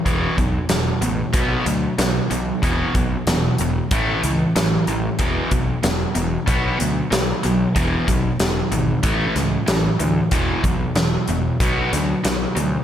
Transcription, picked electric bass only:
\new Staff \with { instrumentName = "Picked electric bass" } { \clef bass \time 4/4 \key b \phrygian \tempo 4 = 94 e,,8 b,,8 e,,8 a,,8 b,,8 d,8 b,,8 b,,8 | e,,8 b,,8 e,,8 e,,8 a,,8 cis,8 a,,8 a,,8 | e,,8 b,,8 e,,8 e,,8 b,,8 d,8 b,,8 b,,8 | e,,8 b,,8 e,,8 gis,,8 a,,8 cis,8 a,,8 d,8 |
e,,8 b,,8 e,,8 e,,8 b,,8 d,8 b,,8 d,8 | }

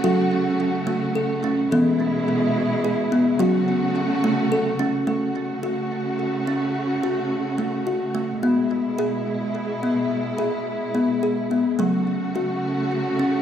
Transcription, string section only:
\new Staff \with { instrumentName = "String section" } { \time 6/8 \key fis \minor \tempo 4. = 71 <cis a fis'>2. | <b, gis e'>2. | <cis a fis'>2. | <cis a fis'>2.~ |
<cis a fis'>2. | <b, gis e'>2.~ | <b, gis e'>2. | <cis a fis'>2. | }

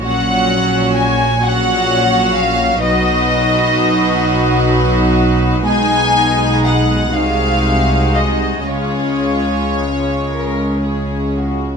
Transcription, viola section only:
\new Staff \with { instrumentName = "Viola section" } { \time 6/8 \key fis \major \tempo 4. = 41 <fis cis'>4. <fis cis'>4. | <fis dis'>2. | <gis dis'>4. <gis dis'>4. | <gis cis'>2. | }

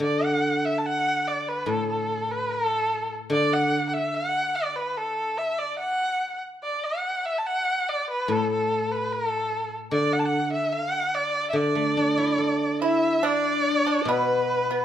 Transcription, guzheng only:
\new Staff \with { instrumentName = "Guzheng" } { \clef bass \time 2/4 \tempo 4 = 73 d2 | a,2 | d2~ | d4 r4 |
r2 | a,2 | d2 | d16 a16 d'16 e'16 a'4~ |
a'4 b,4 | }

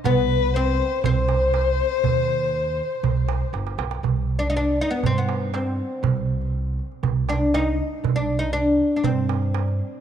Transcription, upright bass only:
\new Staff \with { instrumentName = "Upright bass" } { \clef bass \time 4/4 \tempo 4 = 120 c,2 c,2 | ees,2 c,4 g,,8 b,,8 | c,2 g,2 | c,2 c,2 |
c,2 g,2 | }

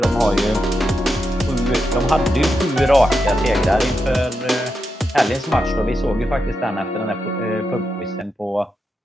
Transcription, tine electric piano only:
\new Staff \with { instrumentName = "Tine electric piano" } { \time 4/4 \key ees \minor \tempo 4 = 175 <ges des' ees' f' bes'>4. <ges des' ees' f' bes'>8. <ges des' ees' f' des''>4.~ <ges des' ees' f' des''>16~ | <ges des' ees' f' des''>4. <ges des' ees' f' bes'>8. <ges des' ees' f' des''>4~ <ges des' ees' f' des''>16 r8 | r4. <aes des' fes' ges' a'>8. <aes des' fes' ges' ces''>4.~ <aes des' fes' ges' ces''>16 | r1 |
<ges des' ees' f' bes'>1~ | <ges des' ees' f' bes'>1 | }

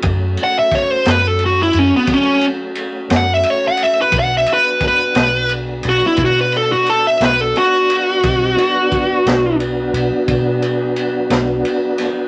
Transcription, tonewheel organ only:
\new Staff \with { instrumentName = "Tonewheel organ" } { \time 12/8 \key b \dorian \tempo 4. = 59 <fis a cis' fis'>1. | <fis b d' fis'>1. | <g bis dis' fis'>8 <fis b d' fis'>1~ <fis b d' fis'>4. | }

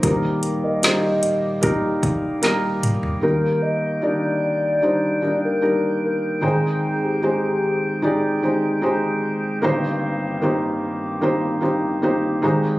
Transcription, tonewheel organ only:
<<
  \new Staff \with { instrumentName = "Tonewheel organ" } { \time 4/4 \key ees \major \tempo 4 = 75 << { g'1 | g''1~ | g''1 | g'1 | } \\ { bes1 | r1 | c'1 | c'1 | } >> }
  \new Staff \with { instrumentName = "Tonewheel organ" } { \clef bass \time 4/4 \key ees \major << { g1 | bes1 | aes1 | <g, bes>2.~ <g, bes>8 aes8 | } \\ { ees1 | ees1~ | ees1~ | ees1 | } >> }
>>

